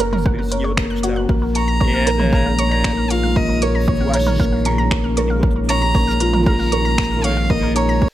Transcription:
Already playing: F#1 A#3 C#5 A#5
0.00 A#4, closed hi-hat
0.13 A#4, mid tom
0.26 A#3 F#5, kick
0.39 F#5
0.51 A#4 C#5, closed hi-hat
0.64 C#5
0.77 A#3 G6, finger snap, kick
0.90 F#6
1.03 F#4 C#5, closed hi-hat
1.16 F#6
1.29 A#1 A#2 A#3 A#4, kick
1.42 A#4
1.48 D#3
1.55 A#5 C#6, closed hi-hat
1.61 G#3
1.68 A#5
1.80 A#3 C#5, kick
1.92 C#4 F5
2.07 A#4, closed hi-hat
2.20 A#4, mid tom
2.32 A#3 F5 A#5, kick
2.46 F5
2.59 C#5 C#6, closed hi-hat
2.71 A#5
2.84 A#3 C#6, finger snap, kick
2.97 F6
3.10 F4 F5 C#6, closed hi-hat
3.23 F5
3.36 A#3 A#4 D#5, kick
3.49 A#4
3.62 A#4 C#5 C#6, closed hi-hat
3.75 A#5
3.88 A#3 C#5, kick
4.01 F5
4.14 A#4 C#5, closed hi-hat
4.27 A#4, mid tom
4.40 A#3 F5, kick
4.52 F5
4.65 A#5 C#6, closed hi-hat
4.78 A#5
4.91 A#3 C#6, finger snap, kick
5.04 F6
5.17 A#4 C#6, closed hi-hat
5.30 F5
5.43 A#3 A#4, kick
5.56 A#4
5.69 C#5 A#5 C#6, closed hi-hat
5.82 A#5
5.95 A#3 C#5, kick
6.07 F5
6.20 F4 A#4, closed hi-hat
6.33 A#4, mid tom
6.46 A#3 F5 A#5, kick
6.59 F5
6.72 A#4 C#6, closed hi-hat
6.85 A#5
6.98 A#3 C#6, finger snap, kick
7.11 F6
7.24 C#5 F5 C#6, closed hi-hat
7.37 F5
7.50 A#3 A#4 D#5, kick
7.63 A#4
7.76 C#5 A#5 C#6, closed hi-hat
7.89 A#5
8.02 A#3 C#5, kick

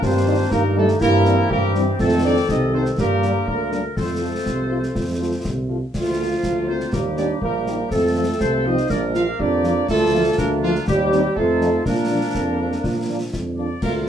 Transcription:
Already playing: D4
0.02 G2 D#3 A#3 C4 C5, concert bass drum, snare
0.27 G3 A#3 D#4
0.51 G2 A#3 D#4 A#4, concert bass drum, snare
0.76 G3 A3 A#3 D#4 A4
0.88 snare
1.00 G2 E3 A#3 C4 E4 A#4, concert bass drum, snare
1.25 G3 C4 E4, snare
1.50 G2 A#3 G4 A#4, concert bass drum
1.75 G3 C4 E4, snare
1.99 F2 D#3 A3 A4, concert bass drum, snare, crash
2.24 A3 C4 D4 D#4 D5
2.49 C2 D#4 D#5, concert bass drum, snare
2.73 A3 C4 D#4 C5
2.85 snare
2.98 G2 D3 A#3 G4 A#4, concert bass drum, snare
3.22 G3 A#3 D4, snare
3.47 D2 A#4, concert bass drum
3.71 G3 A#3 D4 A#4, snare
3.96 F2 F3 A3 C4 A4 C5, concert bass drum, snare
4.21 A3 F4
4.46 C2, concert bass drum, snare
4.71 A3 F4
4.83 snare
4.95 F2, concert bass drum, snare
5.21 A3 F4
5.45 C2, concert bass drum, snare
5.69 A3 F4
5.94 D2 F3 A#3 F4, concert bass drum, snare, crash
6.18 A#3 F4
6.43 D2, concert bass drum, snare
6.67 A#3 C4 F4 C5
6.80 snare
6.93 D#2 G3 A#3 G4 A#4, concert bass drum, snare
7.17 A#3 D4 D#4 G4 D5, snare
7.42 A#1 A#3 A#4, concert bass drum
7.67 A#3 D#4 G4, snare
7.91 F2 F3 A3 C4 A4, concert bass drum, snare
8.16 F3 C4 F4
8.40 C2 C5, concert bass drum, snare
8.66 F3 C4 D#4 F4 D#5
8.77 snare
8.90 A#1 A#3 D4 A#4 D5, concert bass drum, snare
9.14 F3 A#3 F4 F5, snare
9.39 F2 D4 G4 D5, concert bass drum
9.64 F3 A#3 F4, snare
9.88 D2 F3 A3 F4 A4, concert bass drum, snare, crash
10.13 F3 A#3 F4
10.37 D2 A#3 D4 A#4, concert bass drum, snare
10.62 F3 A#3 F4
10.75 snare
10.87 D#2 G3 C4 G4, concert bass drum, snare
11.12 G3 C4 D#4, snare
11.35 F2 F3 A3 D#4 F4 A4, concert bass drum
11.61 F3 C4 D#4, snare
11.85 A#2 F3 A#3 D4 A#4, concert bass drum, snare
12.11 F3 A#3 D4
12.35 F2, concert bass drum, snare
12.60 F3 A#3 D4
12.72 snare
12.84 A#2, concert bass drum, snare
13.09 F3 A#3 D4
13.33 F2, concert bass drum, snare
13.57 F3 A#3 D4 D5
13.82 D2 F3 A#3 F4 A#4, concert bass drum, crash

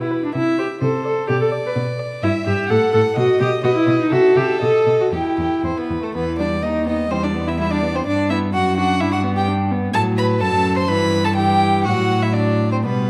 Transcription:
Already playing: B2 B4
0.00 E4
0.11 B4
0.25 D4
0.35 C3 E4 E5
0.59 G4 C5
0.81 C3 A4 C5
1.05 A4 D5
1.29 B2 G4 D5
1.41 A4
1.52 D5
1.66 B4
1.76 B2
1.99 D5
2.22 G2 E4 E5
2.46 G2 G4 E5
2.69 A2 A4 F#5
2.93 A2 A4 F#5
3.16 B2 F#4 D#5
3.40 B2 G4 D#5
3.63 B2 F#4 B4 D#5
3.75 E4
3.87 B2 D#5
4.01 D#4
4.11 C3 F#4 A4 E5
4.36 C3 G4 E5
4.61 B2 A4 D#5
4.87 B2 D#5
5.00 F#4
5.12 E2 E4 G4 G5
5.38 E2 G5
5.64 E2 C4 C5
5.77 B3 B4
5.90 E2
6.03 A3 A4
6.14 E2 E3 B3 B4
6.38 G3 D4 D5
6.62 D#2 D#4 D#5
6.86 B3 D#4 D#5
7.10 E2 G3 C4 C5
7.23 D4 D5
7.34 B3
7.47 E4 E5
7.58 G3 E4 E5
7.71 D4 D5
7.83 B3
7.95 C4 C5
8.06 G2 D4 D5
8.30 B3 E4 E5
8.53 F#2 F#4 F#5
8.76 D4 F#4 F#5
9.00 G2 D4 E4 E5
9.12 F#4 F#5
9.24 B3
9.35 G4 G5
9.48 D4
9.71 B3
9.94 A2 F#3 A4 A5
10.17 B4 B5
10.40 F#2 F#3 A4 A5
10.76 C5 C6
10.88 G2 E3 B4 B5
11.24 A4 A5
11.36 E3 G4 G5
11.84 A2 F#3 F#4 F#5
12.22 E4 E5
12.33 D4 D5
12.72 C4 C5
12.84 B2 G3 B3 B4

